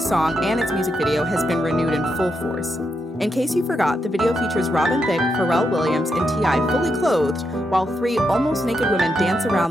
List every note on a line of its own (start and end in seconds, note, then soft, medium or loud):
0.00 0.27 E5 medium
0.00 0.29 E6 medium
0.05 0.36 A1 medium
0.28 0.37 F#6 medium
0.36 0.67 F#3 medium
0.36 0.68 C4 soft
0.36 0.68 F#4 medium
0.36 0.61 E5 medium
0.36 0.62 E6 medium
0.61 0.70 A6 medium
0.70 1.00 F#3 soft
0.70 1.01 C4 soft
0.70 1.01 F#4 soft
0.70 0.94 G5 medium
0.70 0.95 G6 medium
0.94 1.03 F#6 medium
1.03 1.35 B1 medium
1.03 1.19 E5 medium
1.03 1.19 E6 medium
1.19 1.35 F#5 medium
1.19 1.36 F#6 medium
1.36 1.68 E3 soft
1.36 1.68 B3 soft
1.36 1.68 G4 medium
1.36 1.53 E5 medium
1.36 1.53 E6 medium
1.52 1.70 D5 medium
1.52 1.70 D6 medium
1.71 2.05 B1 medium
1.71 2.02 F#3 soft
1.71 2.03 B3 soft
1.71 2.03 A4 soft
1.71 1.88 D#5 medium
1.71 1.88 D#6 medium
1.88 2.05 F#5 medium
1.88 2.05 F#6 medium
2.04 2.40 E2 medium
2.04 2.12 E6 medium
2.12 2.20 F#6 medium
2.19 3.80 E5 medium
2.19 3.84 E6 medium
2.40 2.74 E3 soft
2.40 2.74 B3 soft
2.40 2.74 G4 soft
2.78 3.10 E3 soft
2.78 3.10 B3 soft
2.78 3.10 G4 soft
3.14 3.47 B2 medium
3.49 3.81 E3 soft
3.49 3.81 B3 soft
3.49 3.82 G4 soft
3.85 4.17 E3 soft
3.85 4.17 B3 soft
3.85 4.17 G4 soft
4.19 4.53 E2 medium
4.19 4.36 E5 medium
4.19 4.36 E6 loud
4.36 4.76 F#5 medium
4.36 4.78 F#6 medium
4.55 4.84 E3 medium
4.55 4.84 B3 soft
4.55 4.84 G4 medium
4.77 4.86 G6 medium
4.85 5.16 E3 soft
4.85 5.17 B3 soft
4.85 5.17 G4 medium
4.85 5.02 A5 medium
4.85 5.03 A6 medium
5.02 5.19 B5 medium
5.02 5.19 B6 loud
5.18 5.52 B2 medium
5.18 5.35 G5 medium
5.18 5.35 G6 loud
5.34 5.52 F#5 medium
5.34 5.52 F#6 medium
5.52 5.84 E3 medium
5.52 5.85 B3 medium
5.52 5.85 G4 medium
5.52 5.77 E5 medium
5.52 5.78 E6 medium
5.78 5.87 D6 medium
5.87 6.18 E3 medium
5.87 6.18 B3 medium
5.87 6.18 G4 medium
5.87 6.11 C5 medium
5.87 6.13 C6 medium
6.12 6.21 D6 medium
6.19 6.53 D#2 medium
6.19 6.44 D#5 medium
6.19 6.45 D#6 medium
6.44 6.53 B5 medium
6.52 6.84 F#3 medium
6.52 6.84 B3 medium
6.52 6.84 A4 medium
6.52 6.69 D#5 medium
6.52 6.68 D#6 loud
6.69 8.14 F#5 medium
6.69 8.14 D#6 medium
6.69 8.18 F#6 medium
6.86 7.17 F#3 medium
6.86 7.17 B3 medium
6.86 7.17 A4 medium
7.20 7.52 E2 medium
7.53 7.83 G3 medium
7.53 7.83 B3 medium
7.53 7.83 G4 medium
7.86 8.15 G3 soft
7.86 8.16 B3 medium
7.86 8.16 G4 medium
8.17 8.50 C2 medium
8.17 8.34 D5 medium
8.17 8.34 D6 loud
8.34 8.73 E5 medium
8.34 8.73 C6 medium
8.34 8.75 E6 medium
8.51 8.81 G3 medium
8.51 8.81 C4 medium
8.51 8.81 G4 medium
8.74 8.84 F#6 medium
8.83 9.13 G3 soft
8.83 9.14 C4 soft
8.83 9.14 G4 medium
8.83 9.00 G5 medium
8.83 9.00 G6 loud
8.99 9.16 A5 medium
8.99 9.16 A6 loud
9.16 9.48 G2 medium
9.16 9.32 F#5 medium
9.16 9.33 F#6 loud
9.32 9.48 E5 medium
9.32 9.49 E6 medium
9.50 9.65 G3 medium
9.50 9.65 C4 medium
9.50 9.65 G4 medium
9.50 9.65 D5 medium
9.50 9.65 D6 loud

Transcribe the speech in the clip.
song and its music video has been renewed in full force. In case you forgot, the video features Robin Thicke, Pharrell Williams, and T.I. fully clothed, while three almost naked women dance around